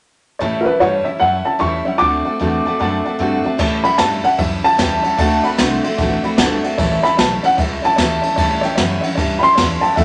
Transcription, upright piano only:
0.61 0.63 A#4 medium
0.66 0.80 B4 medium
0.80 1.05 C#5 medium
1.04 1.19 E5 medium
1.20 1.44 F#5 medium
1.45 1.59 A5 medium
1.60 1.99 C#6 medium
1.98 3.15 D6 medium
3.84 3.98 B5 medium
3.98 4.23 A5 medium
4.24 4.38 F#5 medium
4.38 4.63 E5 medium
4.64 5.42 A5 loud
7.03 7.18 B5 medium
7.19 7.43 A5 medium
7.45 7.58 F#5 medium
7.59 7.83 E5 medium
7.85 8.61 A5 medium
9.39 9.41 B5 medium
9.43 9.81 C6 loud
9.81 9.96 A5 medium
9.97 10.04 E5 medium

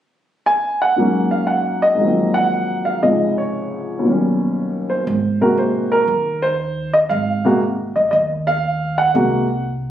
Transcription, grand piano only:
0.46 0.82 G#5 medium
0.82 1.29 F#5 medium
0.96 1.93 G#2 soft
0.96 2.00 F#3 soft
0.96 2.01 A#3 soft
1.01 2.02 C#4 medium
1.31 1.47 F5 medium
1.47 1.84 F#5 medium
1.82 2.30 D#5 medium
1.95 3.00 G#2 soft
1.95 3.01 D#3 soft
1.99 3.01 F3 soft
1.99 3.03 F#3 soft
2.04 3.04 A#3 soft
2.04 3.05 C4 medium
2.34 2.87 F#5 medium
2.85 3.02 F5 medium
3.02 4.04 C#2 soft
3.02 4.05 G#2 soft
3.02 4.05 C3 medium
3.02 4.05 F3 soft
3.02 3.38 D#5 medium
3.38 4.87 C#5 medium
3.99 5.04 D#2 soft
3.99 5.05 B2 soft
4.05 5.07 F#3 soft
4.05 5.08 G3 soft
4.10 5.09 C#4 soft
4.90 5.42 C5 medium
5.41 6.05 C3 medium
5.41 6.06 G#3 soft
5.41 6.06 A#3 soft
5.41 6.06 F#4 medium
5.41 5.57 A#4 medium
5.58 5.94 C5 medium
5.92 6.44 A#4 medium
6.42 6.90 C5 medium
6.93 6.98 D#5 medium
7.09 7.57 F5 medium
7.45 7.60 C3 medium
7.45 7.60 G#3 medium
7.45 7.60 A#3 medium
7.45 7.61 F#4 medium
7.96 8.09 D#5 medium
8.11 8.19 D#5 medium
8.47 9.00 F5 medium
8.98 9.61 F#5 medium
9.14 9.45 C3 soft
9.14 9.46 G#3 soft
9.14 9.46 A#3 soft
9.14 9.46 F#4 medium

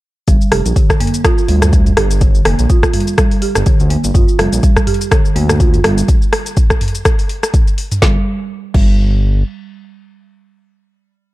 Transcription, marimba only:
0.28 0.40 G3 medium
0.52 0.64 G4 medium
0.76 0.88 D3 medium
1.00 1.13 A#3 medium
1.25 1.37 F4 medium
1.48 1.61 G3 medium
1.73 1.85 G3 medium
1.97 2.09 G4 medium
2.21 2.33 D3 medium
2.46 2.58 A#3 medium
2.70 2.82 F4 medium
2.94 3.06 G3 medium
3.18 3.30 G3 medium
3.42 3.54 G4 medium
3.66 3.79 D3 medium
3.90 4.03 A#3 medium
4.14 4.27 F4 medium
4.39 4.51 G3 medium
4.63 4.75 G3 medium
4.87 4.99 G4 medium
5.11 5.24 D3 medium
5.36 5.48 A#3 medium
5.60 5.72 F4 medium
5.84 5.96 G3 medium
8.02 8.17 G3 medium
8.74 8.89 G3 medium

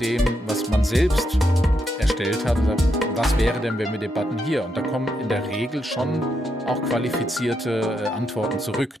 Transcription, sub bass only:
0.18 0.25 F1 medium
0.72 0.85 C2 medium
1.10 1.17 G1 medium
1.33 1.40 C2 medium
1.41 1.62 F2 loud
1.64 1.77 G#1 loud
2.02 2.09 G#1 medium
2.55 2.68 C#2 medium
2.78 2.91 G#1 medium
3.24 3.37 G#1 medium
3.39 3.46 G#1 medium

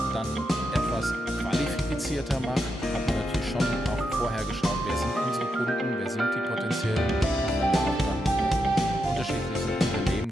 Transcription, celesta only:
0.00 0.35 D6 medium
0.38 0.51 C6 medium
0.51 0.76 D#6 medium
0.77 0.88 D#6 medium
1.03 2.02 F6 medium
3.61 4.01 F6 medium
4.01 4.12 D#6 medium
4.13 4.66 D6 medium
4.65 5.12 C6 medium
5.17 5.56 D#6 loud
5.56 5.68 F6 medium
5.68 6.21 G6 loud
6.20 6.93 F6 loud
7.24 7.63 E5 loud
7.63 7.68 G5 medium
7.75 8.28 A5 loud
8.27 8.65 G5 loud
8.66 9.05 G5 loud
9.05 9.78 F5 medium

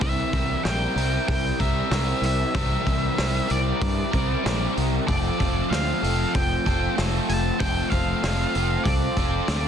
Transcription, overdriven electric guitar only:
0.01 0.71 C3 medium
0.01 0.71 E3 medium
0.01 0.36 G3 medium
0.01 0.35 C4 medium
0.01 0.34 E4 loud
0.01 0.33 A#4 loud
0.34 0.65 G3 medium
0.34 0.66 C4 medium
0.34 0.67 E4 medium
0.34 0.67 A#4 medium
0.65 0.98 G3 medium
0.65 0.97 C4 medium
0.65 0.96 E4 medium
0.65 0.96 A#4 medium
0.96 1.61 G3 medium
0.96 1.61 C4 medium
0.96 1.59 E4 medium
0.96 1.58 A#4 medium
1.59 1.89 G3 medium
1.59 1.90 C4 medium
1.59 1.90 E4 medium
1.59 1.90 A#4 medium
1.89 2.54 G3 medium
1.89 2.55 C4 medium
1.89 2.54 E4 medium
1.89 2.55 A#4 medium
2.54 3.17 C3 medium
2.54 3.18 E3 medium
2.54 2.86 G3 medium
2.54 2.85 C4 loud
2.54 2.85 E4 loud
2.54 2.83 A#4 loud
2.85 3.17 G3 medium
2.85 3.18 C4 medium
2.85 3.18 E4 medium
2.85 3.19 A#4 medium
3.17 3.50 G3 medium
3.17 3.49 C4 medium
3.17 3.48 E4 medium
3.17 3.47 A#4 medium
3.48 4.13 G3 medium
3.48 4.12 C4 medium
3.48 4.11 E4 medium
3.48 4.10 A#4 medium
4.11 4.43 G3 medium
4.11 4.43 C4 medium
4.11 4.43 E4 medium
4.11 4.44 A#4 medium
4.43 5.07 G3 medium
4.43 5.08 C4 medium
4.43 5.06 E4 medium
4.43 5.06 A#4 medium
5.07 7.58 F3 medium
5.07 5.69 A3 medium
5.07 5.40 C4 medium
5.07 5.40 F4 loud
5.07 5.38 A4 medium
5.38 5.70 C4 medium
5.38 5.71 F4 medium
5.38 5.72 A4 medium
5.70 6.95 A3 medium
5.70 6.03 C4 medium
5.70 6.02 F4 medium
5.70 6.01 A4 medium
6.02 6.67 C4 medium
6.02 6.65 F4 medium
6.02 6.64 A4 medium
6.65 6.97 C4 medium
6.65 6.96 F4 medium
6.65 6.97 A4 medium
6.96 7.58 A3 medium
6.96 7.60 C4 medium
6.96 7.60 F4 medium
6.96 7.60 A4 medium
7.58 8.22 F3 medium
7.58 8.22 A3 medium
7.58 7.92 C4 loud
7.58 7.90 F4 medium
7.58 7.89 A4 medium
7.90 8.23 C4 medium
7.90 8.23 F4 medium
7.90 8.24 A4 medium
8.23 8.86 A3 medium
8.23 8.57 C4 medium
8.23 8.55 F4 medium
8.23 8.54 A4 medium
8.55 9.19 C4 medium
8.55 9.18 F4 medium
8.55 9.16 A4 medium
9.17 9.49 C4 medium
9.17 9.49 F4 medium
9.17 9.49 A4 medium
9.48 9.68 A3 medium
9.48 9.68 C4 medium
9.48 9.68 F4 medium
9.48 9.68 A4 medium

